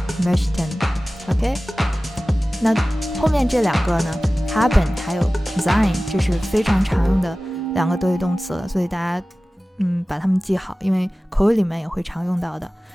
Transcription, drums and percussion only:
0.09 cross-stick medium
0.09 open hi-hat loud
0.09 ride medium
0.09 muted conga soft
0.09 low conga medium
0.09 shaker medium
0.22 closed hi-hat medium
0.22 low conga medium
0.22 shaker soft
0.33 kick loud
0.33 ride medium
0.33 muted conga medium
0.33 shaker soft
0.46 closed hi-hat soft
0.46 ride soft
0.46 low conga medium
0.46 shaker soft
0.57 open hi-hat loud
0.57 ride medium
0.57 shaker medium
0.71 closed hi-hat medium
0.71 muted conga medium
0.71 shaker soft
0.82 kick loud
0.82 snare loud
0.82 clap loud
0.82 ride medium
0.82 shaker soft
0.95 closed hi-hat soft
0.95 muted conga medium
0.95 shaker soft
1.06 open hi-hat loud
1.06 ride medium
1.06 shaker medium
1.20 snare soft
1.20 closed hi-hat medium
1.20 shaker soft
1.31 kick loud
1.31 ride medium
1.31 muted conga medium
1.31 shaker soft
1.44 closed hi-hat medium
1.44 shaker soft
1.55 open hi-hat loud
1.55 ride medium
1.55 muted conga medium
1.55 shaker medium
1.69 cross-stick medium
1.69 closed hi-hat medium
1.69 shaker soft
1.79 kick loud
1.79 snare loud
1.79 clap loud
1.79 ride medium
1.79 shaker soft
1.93 snare soft
1.93 closed hi-hat medium
1.93 muted conga soft
1.93 shaker soft
2.04 open hi-hat loud
2.04 ride medium
2.04 low conga medium
2.04 shaker medium
2.17 closed hi-hat medium
2.17 muted conga medium
2.17 low conga medium
2.17 shaker soft
2.29 kick loud
2.29 ride medium
2.29 shaker soft
2.42 closed hi-hat soft
2.42 shaker soft
2.53 open hi-hat loud
2.53 ride medium
2.53 muted conga soft
2.53 high conga medium
2.53 shaker medium
2.66 snare soft
2.66 closed hi-hat medium
2.66 shaker soft
2.77 kick loud
2.77 snare loud
2.77 clap loud
2.77 ride medium
2.77 muted conga medium
2.77 shaker soft
2.91 closed hi-hat soft
2.91 shaker soft
3.02 open hi-hat loud
3.02 ride medium
3.02 shaker medium
3.15 snare medium
3.15 closed hi-hat medium
3.15 muted conga soft
3.15 high conga medium
3.15 shaker soft
3.26 kick loud
3.26 ride medium
3.26 shaker soft
3.39 closed hi-hat medium
3.39 muted conga medium
3.39 shaker soft
3.50 open hi-hat loud
3.50 ride medium
3.50 shaker medium
3.63 closed hi-hat medium
3.63 ride soft
3.63 shaker soft
3.74 kick loud
3.74 snare loud
3.74 clap loud
3.74 ride medium
3.74 muted conga soft
3.74 shaker soft
3.88 closed hi-hat medium
3.88 shaker soft
3.98 cross-stick medium
3.98 open hi-hat loud
3.98 ride medium
3.98 muted conga medium
3.98 low conga medium
3.98 shaker medium
4.12 closed hi-hat medium
4.12 low conga medium
4.12 shaker soft
4.23 kick loud
4.23 ride medium
4.23 shaker soft
4.37 closed hi-hat soft
4.37 ride soft
4.37 muted conga soft
4.37 low conga medium
4.37 shaker soft
4.48 open hi-hat loud
4.48 ride medium
4.48 shaker medium
4.61 closed hi-hat medium
4.61 ride soft
4.61 muted conga medium
4.61 shaker soft
4.72 kick loud
4.72 clap loud
4.72 ride medium
4.72 shaker soft
4.86 closed hi-hat soft
4.86 shaker soft
4.97 snare loud
4.97 open hi-hat loud
4.97 ride medium
4.97 muted conga soft
4.97 shaker medium
5.10 closed hi-hat medium
5.10 shaker soft
5.21 kick loud
5.21 ride medium
5.21 muted conga medium
5.21 shaker soft
5.35 cross-stick medium
5.35 closed hi-hat medium
5.35 shaker soft
5.46 snare loud
5.46 open hi-hat loud
5.46 ride medium
5.46 shaker medium
5.59 cross-stick medium
5.59 closed hi-hat medium
5.59 muted conga medium
5.59 shaker soft
5.70 kick loud
5.70 snare loud
5.70 clap loud
5.70 ride medium
5.70 shaker soft
5.83 snare medium
5.83 closed hi-hat medium
5.83 ride medium
5.83 muted conga medium
5.83 shaker soft
5.94 open hi-hat loud
5.94 low conga medium
5.94 shaker medium
6.08 closed hi-hat medium
6.08 low conga medium
6.08 shaker soft
6.18 kick loud
6.18 snare medium
6.18 ride medium
6.18 muted conga medium
6.18 shaker soft
6.32 snare medium
6.32 closed hi-hat soft
6.32 ride medium
6.32 shaker soft
6.43 open hi-hat loud
6.43 ride medium
6.43 muted conga medium
6.43 high conga medium
6.43 shaker medium
6.56 snare soft
6.56 closed hi-hat medium
6.56 shaker soft
6.67 kick loud
6.67 snare loud
6.67 clap loud
6.67 ride loud
6.67 shaker soft
6.81 closed hi-hat soft
6.81 muted conga medium
6.81 shaker soft
6.92 kick loud
7.05 muted conga medium
7.05 high conga medium

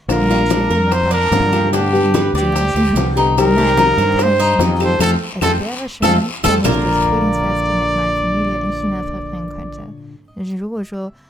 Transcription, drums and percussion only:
0.09 high bongo medium
0.09 high conga soft
0.09 long guiro medium
0.09 claves medium
0.09 maracas medium
0.30 high conga soft
0.30 maracas soft
0.50 high bongo medium
0.50 high conga medium
0.50 short guiro medium
0.50 maracas medium
0.70 high conga soft
0.70 short guiro medium
0.70 maracas soft
0.91 high bongo medium
0.91 high conga soft
0.91 long guiro medium
0.91 claves medium
0.91 maracas medium
1.12 high conga soft
1.12 maracas soft
1.32 high bongo medium
1.32 low bongo medium
1.32 high conga medium
1.32 short guiro medium
1.32 maracas medium
1.52 high conga medium
1.52 short guiro medium
1.52 claves medium
1.52 maracas soft
1.73 high bongo medium
1.73 high conga soft
1.73 long guiro medium
1.73 maracas medium
1.94 high conga soft
1.94 maracas soft
2.14 high bongo medium
2.14 high conga medium
2.14 short guiro medium
2.14 claves medium
2.14 maracas medium
2.35 high bongo soft
2.35 short guiro medium
2.35 maracas soft
2.55 high bongo medium
2.55 high conga soft
2.55 long guiro medium
2.55 claves medium
2.55 maracas medium
2.76 high bongo soft
2.76 high conga soft
2.76 maracas soft
2.96 high bongo medium
2.96 low bongo medium
2.96 high conga medium
2.96 short guiro medium
2.96 maracas medium
3.17 high bongo soft
3.17 high conga soft
3.17 short guiro medium
3.17 maracas soft
3.37 high bongo medium
3.37 high conga soft
3.37 long guiro medium
3.37 claves medium
3.37 maracas medium
3.57 high conga soft
3.57 maracas soft
3.77 high bongo medium
3.77 high conga medium
3.77 short guiro medium
3.77 maracas medium
3.99 high conga soft
3.99 short guiro medium
3.99 maracas soft
4.19 high bongo medium
4.19 high conga soft
4.19 long guiro medium
4.19 claves medium
4.19 maracas medium
4.40 high conga soft
4.40 maracas soft
4.59 high bongo medium
4.59 low bongo medium
4.59 high conga medium
4.59 short guiro medium
4.59 maracas medium
4.81 short guiro medium
4.81 claves medium
4.81 maracas soft
5.00 high bongo medium
5.00 high conga medium
5.00 long guiro medium
5.00 claves loud
5.00 maracas medium
5.41 high bongo medium
5.41 high conga medium
5.41 long guiro medium
5.41 claves medium
5.41 maracas medium
6.02 high bongo medium
6.02 high conga medium
6.02 long guiro loud
6.02 claves medium
6.02 maracas loud
6.44 high bongo medium
6.44 high conga medium
6.44 claves medium
6.44 maracas medium
6.65 low bongo loud
6.65 low conga medium
6.65 long guiro medium
6.65 claves loud
6.65 maracas medium

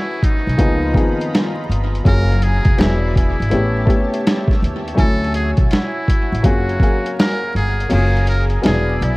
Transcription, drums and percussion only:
0.23 kick medium
0.23 closed hi-hat medium
0.49 closed hi-hat soft
0.59 kick medium
0.59 closed hi-hat medium
0.94 kick medium
0.94 closed hi-hat medium
1.21 closed hi-hat medium
1.35 snare loud
1.35 closed hi-hat medium
1.72 closed hi-hat medium
1.95 closed hi-hat soft
2.05 kick loud
2.05 closed hi-hat medium
2.32 closed hi-hat soft
2.42 closed hi-hat medium
2.65 kick loud
2.65 closed hi-hat soft
2.78 snare loud
2.78 closed hi-hat medium
3.16 kick medium
3.16 closed hi-hat medium
3.42 closed hi-hat soft
3.51 closed hi-hat medium
3.87 kick medium
3.87 closed hi-hat soft
4.14 closed hi-hat medium
4.27 snare loud
4.27 closed hi-hat medium
4.48 kick medium
4.48 snare soft
4.64 closed hi-hat medium
4.88 closed hi-hat soft
4.98 kick loud
4.98 closed hi-hat medium
5.24 closed hi-hat soft
5.34 closed hi-hat medium
5.57 kick loud
5.57 closed hi-hat soft
5.71 snare loud
5.71 closed hi-hat medium
6.08 kick medium
6.08 closed hi-hat medium
6.35 closed hi-hat soft
6.44 kick medium
6.44 closed hi-hat medium
6.69 closed hi-hat soft
6.80 kick medium
6.80 closed hi-hat medium
7.06 closed hi-hat medium
7.19 snare loud
7.19 closed hi-hat medium
7.56 closed hi-hat medium
7.80 closed hi-hat soft
7.90 closed hi-hat medium
7.90 crash medium
8.17 closed hi-hat soft
8.27 closed hi-hat medium
8.50 closed hi-hat soft
8.63 snare loud
8.63 closed hi-hat medium
9.02 closed hi-hat medium

